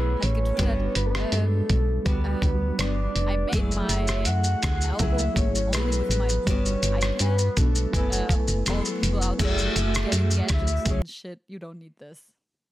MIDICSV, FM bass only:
0, 0, Header, 1, 2, 480
1, 0, Start_track
1, 0, Tempo, 733496
1, 389, Time_signature, 4, 2, 24, 8
1, 7211, End_track
2, 0, Start_track
2, 0, Title_t, "FM bass"
2, 0, Program_c, 0, 39
2, 0, Note_on_c, 0, 35, 83
2, 103, Note_off_c, 0, 35, 0
2, 150, Note_on_c, 0, 33, 104
2, 342, Note_off_c, 0, 33, 0
2, 387, Note_on_c, 0, 31, 96
2, 580, Note_off_c, 0, 31, 0
2, 625, Note_on_c, 0, 31, 90
2, 819, Note_off_c, 0, 31, 0
2, 865, Note_on_c, 0, 43, 97
2, 1059, Note_off_c, 0, 43, 0
2, 1110, Note_on_c, 0, 35, 96
2, 1302, Note_off_c, 0, 35, 0
2, 1347, Note_on_c, 0, 38, 92
2, 1540, Note_off_c, 0, 38, 0
2, 1582, Note_on_c, 0, 38, 85
2, 1777, Note_off_c, 0, 38, 0
2, 1823, Note_on_c, 0, 31, 90
2, 2018, Note_off_c, 0, 31, 0
2, 2064, Note_on_c, 0, 29, 88
2, 2258, Note_off_c, 0, 29, 0
2, 2310, Note_on_c, 0, 30, 98
2, 2502, Note_off_c, 0, 30, 0
2, 2543, Note_on_c, 0, 30, 88
2, 2785, Note_on_c, 0, 42, 99
2, 2794, Note_off_c, 0, 30, 0
2, 2979, Note_off_c, 0, 42, 0
2, 3033, Note_on_c, 0, 38, 93
2, 3224, Note_off_c, 0, 38, 0
2, 3270, Note_on_c, 0, 37, 92
2, 3462, Note_off_c, 0, 37, 0
2, 3508, Note_on_c, 0, 32, 83
2, 3746, Note_on_c, 0, 35, 89
2, 3756, Note_off_c, 0, 32, 0
2, 3940, Note_off_c, 0, 35, 0
2, 3986, Note_on_c, 0, 33, 93
2, 4180, Note_off_c, 0, 33, 0
2, 4234, Note_on_c, 0, 31, 100
2, 4424, Note_off_c, 0, 31, 0
2, 4465, Note_on_c, 0, 31, 103
2, 4659, Note_off_c, 0, 31, 0
2, 4712, Note_on_c, 0, 43, 99
2, 4903, Note_off_c, 0, 43, 0
2, 4955, Note_on_c, 0, 35, 98
2, 5145, Note_off_c, 0, 35, 0
2, 5190, Note_on_c, 0, 30, 91
2, 5382, Note_off_c, 0, 30, 0
2, 5425, Note_on_c, 0, 30, 44
2, 5474, Note_off_c, 0, 30, 0
2, 5548, Note_on_c, 0, 30, 88
2, 5645, Note_off_c, 0, 30, 0
2, 5670, Note_on_c, 0, 28, 93
2, 5766, Note_off_c, 0, 28, 0
2, 5907, Note_on_c, 0, 29, 96
2, 6100, Note_off_c, 0, 29, 0
2, 6147, Note_on_c, 0, 30, 99
2, 6340, Note_off_c, 0, 30, 0
2, 6384, Note_on_c, 0, 30, 88
2, 6578, Note_off_c, 0, 30, 0
2, 6625, Note_on_c, 0, 42, 91
2, 6819, Note_off_c, 0, 42, 0
2, 6868, Note_on_c, 0, 38, 83
2, 7061, Note_off_c, 0, 38, 0
2, 7106, Note_on_c, 0, 37, 102
2, 7211, Note_off_c, 0, 37, 0
2, 7211, End_track
0, 0, End_of_file